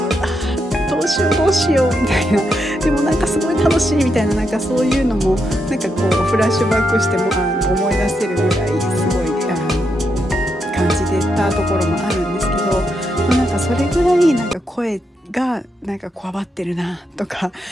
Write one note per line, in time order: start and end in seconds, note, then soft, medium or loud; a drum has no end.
0.00 0.69 F#3 medium
0.00 0.67 B3 medium
0.00 0.69 B3 medium
0.00 0.68 F#4 medium
0.00 0.68 G#4 medium
0.00 0.69 G#4 medium
0.00 0.69 A#4 medium
0.00 0.69 D#5 loud
0.11 0.37 D#2 medium
0.11 kick loud
0.11 cross-stick loud
0.11 open hi-hat medium
0.11 shaker medium
0.27 shaker soft
0.41 0.55 C#2 loud
0.41 shaker medium
0.57 open hi-hat medium
0.57 shaker medium
0.70 0.85 F1 loud
0.70 7.87 F3 medium
0.70 5.47 G#3 medium
0.70 1.13 C4 medium
0.70 5.47 D#4 medium
0.70 1.14 D#4 medium
0.70 1.14 F4 medium
0.70 1.14 G#4 medium
0.70 1.14 D#5 medium
0.70 3.08 F5 medium
0.70 kick loud
0.70 open hi-hat medium
0.70 shaker medium
0.75 1.04 G#5 loud
0.88 high conga loud
0.88 shaker soft
1.01 1.95 G5 loud
1.01 open hi-hat soft
1.01 shaker medium
1.16 2.34 F2 medium
1.16 3.07 C4 medium
1.16 3.07 F4 medium
1.16 3.08 G4 medium
1.16 3.08 G#4 medium
1.16 3.09 D#5 loud
1.16 open hi-hat medium
1.16 shaker medium
1.31 kick loud
1.31 cross-stick medium
1.31 open hi-hat medium
1.31 high conga medium
1.31 shaker medium
1.48 shaker soft
1.61 low conga medium
1.61 shaker medium
1.77 open hi-hat medium
1.77 high conga medium
1.77 shaker medium
1.91 2.81 C5 medium
1.91 kick loud
1.91 open hi-hat medium
1.91 shaker medium
2.07 shaker soft
2.21 open hi-hat soft
2.21 shaker medium
2.37 open hi-hat medium
2.37 high conga medium
2.37 shaker soft
2.51 kick loud
2.51 cross-stick loud
2.51 open hi-hat medium
2.51 shaker medium
2.81 2.95 F1 medium
2.81 4.58 C5 medium
2.81 high conga medium
2.81 shaker medium
2.97 open hi-hat medium
2.97 shaker soft
3.10 3.25 F1 loud
3.10 3.53 C4 medium
3.10 3.53 F4 medium
3.10 3.54 G4 medium
3.10 3.54 G#4 medium
3.10 3.54 D#5 medium
3.10 kick loud
3.10 open hi-hat medium
3.10 shaker medium
3.27 high conga loud
3.27 shaker soft
3.41 open hi-hat soft
3.41 shaker medium
3.54 4.28 F2 medium
3.54 5.46 C4 medium
3.54 5.47 F4 medium
3.54 5.47 G4 medium
3.54 5.48 G#4 medium
3.54 open hi-hat medium
3.54 shaker soft
3.59 5.48 D#5 loud
3.71 kick loud
3.71 cross-stick loud
3.71 open hi-hat medium
3.71 high conga medium
3.71 shaker medium
3.87 shaker medium
4.00 open hi-hat soft
4.00 low conga medium
4.00 shaker medium
4.17 open hi-hat medium
4.17 high conga medium
4.17 shaker soft
4.31 4.45 F1 medium
4.31 kick loud
4.31 open hi-hat medium
4.31 shaker medium
4.48 shaker soft
4.61 open hi-hat soft
4.61 shaker medium
4.77 open hi-hat medium
4.77 high conga medium
4.77 shaker medium
4.91 5.48 F1 medium
4.91 kick loud
4.91 cross-stick loud
4.91 open hi-hat medium
4.91 shaker medium
5.21 high conga loud
5.21 shaker medium
5.37 open hi-hat medium
5.37 low conga medium
5.37 shaker medium
5.50 5.65 G1 loud
5.50 5.93 A#3 medium
5.50 5.94 F4 medium
5.50 7.88 G4 medium
5.50 5.94 G4 medium
5.50 7.88 A4 medium
5.50 5.94 A4 medium
5.50 5.94 D5 medium
5.50 kick loud
5.50 open hi-hat medium
5.50 shaker medium
5.67 high conga loud
5.67 shaker soft
5.80 open hi-hat soft
5.80 shaker medium
5.96 7.13 G2 medium
5.96 7.87 A#3 medium
5.96 7.87 F4 medium
5.96 7.88 G4 medium
5.96 7.89 A4 medium
5.96 7.89 D5 loud
5.96 open hi-hat medium
5.96 shaker medium
6.11 6.74 D5 medium
6.11 kick loud
6.11 cross-stick loud
6.11 open hi-hat medium
6.11 high conga medium
6.11 shaker medium
6.28 shaker medium
6.40 low conga medium
6.40 shaker medium
6.57 open hi-hat medium
6.57 high conga loud
6.57 shaker medium
6.71 7.31 F5 loud
6.71 kick loud
6.71 open hi-hat medium
6.71 shaker medium
6.89 shaker soft
7.01 open hi-hat soft
7.01 shaker medium
7.17 open hi-hat medium
7.17 high conga medium
7.17 shaker soft
7.31 7.93 G5 loud
7.31 kick loud
7.31 cross-stick medium
7.31 open hi-hat medium
7.31 shaker medium
7.61 7.75 G1 medium
7.61 high conga medium
7.61 shaker medium
7.77 open hi-hat medium
7.77 shaker medium
7.90 8.05 G#1 loud
7.90 10.28 F#3 medium
7.90 8.33 B3 medium
7.90 10.28 B3 medium
7.90 8.33 F#4 medium
7.90 10.29 G#4 loud
7.90 8.34 G#4 medium
7.90 8.21 B4 loud
7.90 8.34 B4 medium
7.90 8.34 D#5 medium
7.90 kick loud
7.90 open hi-hat medium
7.90 shaker medium
8.08 high conga loud
8.08 shaker medium
8.20 9.98 B4 medium
8.20 open hi-hat soft
8.20 shaker medium
8.36 9.07 G#2 medium
8.36 10.27 B3 medium
8.36 10.27 F#4 medium
8.36 10.28 G#4 medium
8.36 10.28 B4 medium
8.36 10.29 D#5 loud
8.36 open hi-hat medium
8.36 shaker soft
8.50 kick loud
8.50 cross-stick medium
8.50 open hi-hat medium
8.50 high conga medium
8.50 shaker medium
8.67 shaker soft
8.80 open hi-hat soft
8.80 low conga medium
8.80 shaker medium
8.97 open hi-hat medium
8.97 high conga loud
8.97 shaker medium
9.10 9.25 G#1 medium
9.10 kick loud
9.10 open hi-hat medium
9.10 shaker medium
9.26 shaker medium
9.40 open hi-hat soft
9.40 shaker medium
9.56 open hi-hat soft
9.56 high conga medium
9.56 shaker soft
9.69 10.27 G#1 medium
9.69 kick loud
9.69 cross-stick loud
9.69 open hi-hat medium
9.69 shaker medium
10.00 high conga medium
10.00 shaker medium
10.16 open hi-hat medium
10.16 low conga medium
10.16 shaker medium
10.30 10.45 F1 loud
10.30 14.53 F3 medium
10.30 14.53 G#3 medium
10.30 10.73 C4 medium
10.30 12.68 D#4 medium
10.30 10.73 F4 medium
10.30 10.74 G4 medium
10.30 10.74 G#4 medium
10.30 10.74 D#5 medium
10.30 14.53 F5 medium
10.30 10.62 A#5 loud
10.30 kick loud
10.30 open hi-hat medium
10.30 shaker medium
10.47 high conga loud
10.47 shaker soft
10.61 11.55 G#5 loud
10.61 open hi-hat soft
10.61 shaker medium
10.76 11.93 F2 medium
10.76 12.67 C4 medium
10.76 12.68 D#4 medium
10.76 12.68 F4 medium
10.76 12.68 G#4 medium
10.76 open hi-hat medium
10.76 shaker medium
10.80 12.69 D#5 loud
10.90 kick loud
10.90 cross-stick loud
10.90 open hi-hat medium
10.90 high conga medium
10.90 shaker medium
11.06 shaker soft
11.21 low conga medium
11.21 shaker medium
11.36 open hi-hat medium
11.36 high conga loud
11.36 shaker soft
11.50 12.42 D#5 loud
11.50 kick loud
11.50 open hi-hat medium
11.50 shaker medium
11.67 shaker soft
11.81 open hi-hat soft
11.81 shaker medium
11.97 open hi-hat medium
11.97 high conga medium
11.97 shaker soft
12.10 kick loud
12.10 cross-stick medium
12.10 open hi-hat medium
12.10 shaker medium
12.41 12.55 F1 medium
12.41 14.18 D#5 medium
12.41 high conga medium
12.41 shaker medium
12.58 open hi-hat medium
12.58 shaker medium
12.70 12.85 F1 loud
12.70 14.53 D3 medium
12.70 13.13 C4 medium
12.70 13.14 F4 medium
12.70 13.14 G4 medium
12.70 13.14 G#4 medium
12.70 13.14 D#5 medium
12.70 kick loud
12.70 open hi-hat medium
12.70 shaker medium
12.87 high conga loud
12.87 shaker soft
13.01 open hi-hat soft
13.01 shaker medium
13.15 13.88 F2 medium
13.15 14.53 C4 medium
13.15 14.53 F4 medium
13.15 14.53 G4 medium
13.15 14.53 G#4 medium
13.15 open hi-hat medium
13.15 shaker soft
13.19 14.53 D#5 loud
13.31 kick loud
13.31 cross-stick loud
13.31 open hi-hat medium
13.31 high conga medium
13.31 shaker medium
13.48 shaker soft
13.61 open hi-hat soft
13.61 low conga medium
13.61 shaker medium
13.78 open hi-hat medium
13.78 high conga medium
13.78 shaker medium
13.91 14.05 F1 loud
13.91 kick loud
13.91 open hi-hat medium
13.91 shaker medium
14.08 shaker soft
14.21 open hi-hat soft
14.21 shaker medium
14.36 open hi-hat medium
14.36 high conga medium
14.36 shaker soft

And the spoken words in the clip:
あどうしようどうしようみたいな。でもなんかすごい楽しいみたいななんかそういうのもなんかこうフラッシュバックしてもあの思い出せるぐらいすごいあの感じてたところもあるんですけど、まあ、なんかそれぐらいなんか声がなんかこわばってるなとか